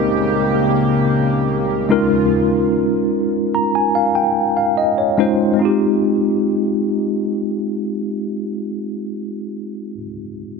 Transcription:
Already playing: analog synth pad C#3 A#3 G4, tine electric piano G#3 C4 D#4 G4 A#4 D#5
1.89 analog synth pad D#2 C#3 G#3 F4, tine electric piano G#3 C#4 D#4 F4 A#4
3.55 tine electric piano A#5
3.75 tine electric piano G#5
3.95 tine electric piano F5
4.15 tine electric piano G5
4.57 tine electric piano F5
4.77 tine electric piano D#5
4.98 tine electric piano C#5
5.17 tine electric piano G#3 C#4 D#4 F4 C5
5.54 tine electric piano G#3 C4
5.59 tine electric piano D#4 F4
5.65 tine electric piano G4

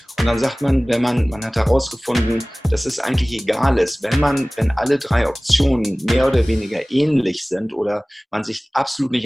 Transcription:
0.09 shaker
0.19 kick, clap, shaker
0.33 shaker
0.44 open hi-hat
0.58 shaker
0.68 kick, shaker
0.93 open hi-hat
1.07 shaker
1.17 kick, shaker
1.32 shaker
1.42 open hi-hat
1.56 kick, shaker
1.67 kick, shaker
1.91 open hi-hat
2.05 shaker
2.16 kick, clap, shaker
2.30 shaker
2.40 open hi-hat
2.55 shaker
2.65 kick, shaker
2.89 open hi-hat
3.04 shaker
3.14 kick, shaker
3.28 shaker
3.39 open hi-hat
3.53 shaker
3.63 kick, shaker
3.88 open hi-hat
4.02 shaker
4.12 kick, clap, shaker
4.27 shaker
4.37 open hi-hat
4.51 shaker
4.62 kick, shaker
4.86 open hi-hat
5.00 shaker
5.11 kick, shaker
5.25 shaker
5.35 open hi-hat
5.50 kick, shaker
5.60 kick, shaker
5.85 open hi-hat
5.99 shaker
6.09 kick, clap, shaker
6.23 shaker
6.34 sub bass D2, kick, crash

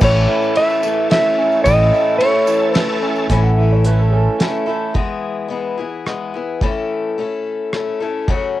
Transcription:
Already playing: clean electric guitar E3 E4
0.01 fingered electric bass A1, steel-string acoustic guitar A2 E3 A3 C#4 E4 A4, tonewheel organ A3 C#4 E4 A4, electric slide guitar C#5, kick, tambourine, crash
0.28 clean electric guitar E4
0.42 tambourine
0.56 steel-string acoustic guitar A3 C#4 E4 A4, electric slide guitar E5, ride
0.70 tambourine
0.82 clean electric guitar E3, steel-string acoustic guitar C#4 E4 A4, tambourine
0.87 steel-string acoustic guitar A3
1.10 steel-string acoustic guitar A3 C#4 E4 A4, electric slide guitar E5, snare, ride
1.38 clean electric guitar C#4
1.52 tambourine
1.64 fingered electric bass A1, steel-string acoustic guitar A2 E3 A3 C#4 E4 A4, electric slide guitar D#5, kick, ride, tambourine
1.93 clean electric guitar E4, tambourine
2.18 steel-string acoustic guitar A3 C#4 E4, electric slide guitar C#5, ride
2.23 steel-string acoustic guitar A4
2.47 clean electric guitar E3, tambourine
2.74 steel-string acoustic guitar A3 C#4 E4 A4, electric slide guitar B4, snare, ride
3.02 clean electric guitar C#4
3.16 tambourine
3.30 fingered electric bass A1, steel-string acoustic guitar A2 E3 A3 C#4 E4 A4, upright piano G#5, kick, closed hi-hat
3.44 upright piano F#5
3.58 clean electric guitar E3, upright piano E5
3.72 upright piano C#5
3.84 steel-string acoustic guitar A3 C#4 E4 A4, upright piano B4, closed hi-hat
3.99 upright piano A4
4.09 clean electric guitar C#4, upright piano G#4
4.13 upright piano A4
4.40 steel-string acoustic guitar A3 C#4 E4 A4, snare, closed hi-hat
4.66 steel-string acoustic guitar A3 C#4 E4 A4
4.94 steel-string acoustic guitar E3 G#3 B3 E4 G#4, kick
5.48 steel-string acoustic guitar G#3 B3 E4 G#4
5.78 steel-string acoustic guitar B3 E4 G#4
6.06 steel-string acoustic guitar G#3 B3 E4 G#4, cross-stick
6.34 steel-string acoustic guitar B3 E4 G#4
6.61 steel-string acoustic guitar A2 E3 A3 C#4 E4 A4, kick
7.18 steel-string acoustic guitar A3 C#4 E4 A4
7.73 steel-string acoustic guitar A3 C#4 E4 A4, cross-stick
8.00 steel-string acoustic guitar A3 C#4 E4 A4
8.28 steel-string acoustic guitar F#2 C#3 F#3 A3 C#4 F#4, kick

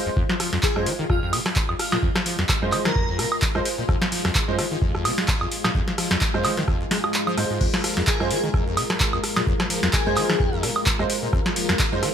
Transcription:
Already playing: grand piano G#3 F4 C5, string machine G#3 F4 C5
0.06 acid bass F#2
0.17 acid bass F2, string machine G#4, kick
0.29 acid bass F3, snare
0.40 acid bass F3, cross-stick, open hi-hat
0.53 acid bass F2, snare
0.63 digital synth lead G#4, kick, clap
0.76 acid bass F#2, grand piano G#3 F4 C5, cross-stick
0.86 acid bass F3, open hi-hat
0.99 acid bass D#3
1.10 acid bass F2, digital synth lead F4, kick, cross-stick
1.23 acid bass F2, digital synth lead F4
1.33 acid bass C3, open hi-hat, high woodblock
1.46 cross-stick, snare
1.56 kick, clap
1.69 acid bass F2, high woodblock
1.79 digital synth lead F4, cross-stick, open hi-hat
1.92 acid bass A#2, snare, high woodblock
2.03 acid bass F2, kick
2.16 acid bass F3, cross-stick, snare
2.26 acid bass F3, open hi-hat
2.39 acid bass F2, snare
2.49 kick, cross-stick, clap
2.62 acid bass F#2, grand piano G#3 F4 C5
2.72 acid bass F3, clap, open hi-hat, high woodblock
2.85 acid bass D#3, digital synth lead A#4, cross-stick, snare
2.96 acid bass F2, kick
3.09 acid bass F2
3.19 acid bass C3, cross-stick, open hi-hat
3.32 high woodblock
3.42 kick, clap
3.55 acid bass F2, grand piano G#3 F4 C5, cross-stick
3.65 open hi-hat
3.78 acid bass A#2
3.89 acid bass F2, kick, cross-stick
4.02 acid bass F3, snare
4.12 acid bass F3, open hi-hat
4.25 acid bass F2, cross-stick, snare
4.35 kick, clap
4.48 acid bass F#2, grand piano G#3 F4 C5
4.59 acid bass F3, cross-stick, open hi-hat
4.71 acid bass D#3
4.82 acid bass F2, kick
4.95 acid bass F2, cross-stick
5.05 acid bass C3, open hi-hat, high woodblock
5.18 snare
5.28 kick, cross-stick, clap
5.41 acid bass F2, high woodblock
5.52 open hi-hat
5.64 acid bass A#2, cross-stick, snare, high woodblock
5.75 acid bass F2, kick
5.88 acid bass F3, snare
5.98 acid bass F3, cross-stick, open hi-hat
6.11 acid bass F2, snare
6.21 kick, clap
6.34 acid bass F#2, grand piano G#3 F4 C5, cross-stick
6.44 acid bass F3, clap, open hi-hat, high woodblock
6.57 acid bass D#3, snare
6.68 acid bass F2, kick, cross-stick
6.81 acid bass F2
6.91 acid bass G#3, snare, open hi-hat
7.04 cross-stick, high woodblock
7.14 clap
7.27 acid bass F3, high woodblock
7.38 acid bass G#2, grand piano G#3 F4 C5, cross-stick, open hi-hat
7.50 acid bass G#2
7.61 acid bass F2, string machine A#4, kick, crash
7.74 acid bass F3, snare
7.84 acid bass F3, cross-stick, open hi-hat
7.97 acid bass F2, snare
8.07 digital synth lead G#4, kick, clap
8.20 acid bass F#2, grand piano G#3 F4 C5, cross-stick
8.31 acid bass F3, digital synth lead G#4, open hi-hat
8.43 acid bass D#3
8.54 acid bass F2, kick, cross-stick
8.67 acid bass F2
8.77 acid bass C3, open hi-hat, high woodblock
8.90 cross-stick, snare
9.00 kick, clap
9.13 acid bass F2, high woodblock
9.24 cross-stick, open hi-hat
9.36 acid bass A#2, snare, high woodblock
9.47 acid bass F2, kick
9.60 acid bass F3, cross-stick, snare
9.70 acid bass F3, open hi-hat
9.83 acid bass F2, snare
9.93 digital synth lead G#4, kick, cross-stick, clap
10.06 acid bass F#2, grand piano G#3 F4 C5
10.16 acid bass F3, clap, open hi-hat, high woodblock
10.29 acid bass D#3, cross-stick, snare
10.40 acid bass F2, kick
10.53 acid bass F2
10.63 acid bass C3, cross-stick, open hi-hat
10.76 high woodblock
10.86 kick, clap
10.99 acid bass F2, grand piano G#3 F4 C5, cross-stick
11.10 open hi-hat
11.23 acid bass A#2
11.33 acid bass F2, kick, cross-stick
11.46 acid bass F3, snare
11.56 acid bass F3, open hi-hat
11.69 acid bass F2, cross-stick, snare
11.79 kick, clap
11.92 acid bass F#2, grand piano G#3 F4 C5
12.03 acid bass F3, cross-stick, open hi-hat

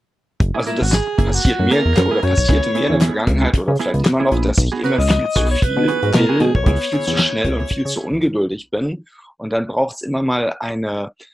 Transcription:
0.40 analog synth bass F#1, muted clean electric guitar stroke, kick, closed hi-hat
0.54 clean electric guitar A#3 E4 G#4
0.66 clean electric guitar A#3 E4 A#4, alto saxophone E4, closed hi-hat
0.81 analog synth bass G#1, alto saxophone F#4, muted clean electric guitar stroke
0.92 alto saxophone G#4, snare, clap, closed hi-hat
1.07 muted clean electric guitar stroke
1.18 analog synth bass F#1, clean electric guitar A#3 E4 G#4, kick, closed hi-hat
1.33 alto saxophone F#4, muted clean electric guitar stroke, closed hi-hat
1.44 analog synth bass F#2, muted clean electric guitar stroke, kick, closed hi-hat
1.59 analog synth bass F#2, muted clean electric guitar stroke
1.71 clean electric guitar A#3 E4 G#4, alto saxophone A#4, closed hi-hat
1.85 analog synth bass E2, clean electric guitar A#3 E4 A#4
1.97 analog synth bass F#2, snare, clap, closed hi-hat
2.11 clean electric guitar A#3 E4 G#4
2.23 analog synth bass F#2, alto saxophone C#5, closed hi-hat
2.37 analog synth bass B1, muted clean electric guitar stroke, kick
2.48 analog synth bass C#2, clean electric guitar B3 E4 G#4, kick, closed hi-hat
2.63 muted clean electric guitar stroke
2.75 clean electric guitar B3 E4 G#4, closed hi-hat
2.89 analog synth bass E2, clean electric guitar B3 E4 G#4
3.01 clean electric guitar B3 E4 G#4, snare, clap, closed hi-hat
3.15 muted clean electric guitar stroke
3.27 analog synth bass C#2, muted clean electric guitar stroke, kick, closed hi-hat
3.41 clean electric guitar B3 E4 G#4
3.53 analog synth bass C#3, kick, closed hi-hat
3.68 analog synth bass C#3, muted clean electric guitar stroke
3.79 clean electric guitar B3 E4 G#4, closed hi-hat
3.94 analog synth bass C#2, muted clean electric guitar stroke, closed hi-hat
4.05 muted clean electric guitar stroke, snare, clap, closed hi-hat
4.20 clean electric guitar B3 E4 G#4
4.31 analog synth bass A#1, clean electric guitar B3 E4 G#4, closed hi-hat
4.46 muted clean electric guitar stroke
4.58 analog synth bass B1, muted clean electric guitar stroke, kick, closed hi-hat
4.72 clean electric guitar B3 F#4 G#4
4.83 clean electric guitar B3 F#4 A#4, alto saxophone B4, closed hi-hat
4.98 analog synth bass C#2, alto saxophone D#5, muted clean electric guitar stroke
5.09 snare, clap, closed hi-hat
5.24 muted clean electric guitar stroke
5.36 analog synth bass B1, clean electric guitar B3 F#4 G#4, kick, closed hi-hat
5.50 alto saxophone C#5, muted clean electric guitar stroke, closed hi-hat
5.62 analog synth bass B2, alto saxophone B4, muted clean electric guitar stroke, kick, closed hi-hat
5.77 analog synth bass B2, muted clean electric guitar stroke
5.88 clean electric guitar B3 F#4 G#4, closed hi-hat
6.02 analog synth bass G#2, clean electric guitar B3 F#4 A#4, closed hi-hat
6.14 analog synth bass B2, alto saxophone A#4, snare, clap, closed hi-hat
6.29 clean electric guitar B3 F#4 G#4
6.40 analog synth bass B2, alto saxophone G#4, closed hi-hat
6.55 analog synth bass B1, alto saxophone C#5, muted clean electric guitar stroke, kick
6.66 analog synth bass C#2, clean electric guitar B3 E4 G#4, kick, closed hi-hat
6.81 muted clean electric guitar stroke
6.92 clean electric guitar B3 E4 G#4, closed hi-hat
7.07 analog synth bass E2, clean electric guitar B3 E4 G#4
7.18 clean electric guitar B3 E4 G#4, snare, clap, closed hi-hat
7.33 muted clean electric guitar stroke
7.44 analog synth bass C#2, muted clean electric guitar stroke, kick, closed hi-hat
7.59 clean electric guitar B3 E4 G#4, closed hi-hat
7.70 analog synth bass C#3, muted clean electric guitar stroke, kick, closed hi-hat
7.85 analog synth bass C#3, muted clean electric guitar stroke
7.96 clean electric guitar B3 E4 G#4, closed hi-hat
8.11 analog synth bass C#2
8.22 muted clean electric guitar stroke, snare, clap, closed hi-hat
8.37 muted clean electric guitar stroke
8.49 analog synth bass B1, clean electric guitar B3 E4 G#4, closed hi-hat

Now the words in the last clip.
also das passiert mir oder passierte mir in der Vergangenheit oder vielleicht immer noch, dass ich immer viel zu viel will und viel zu schnell und viel zu ungeduldig bin. Und dann braucht es immer mal eine,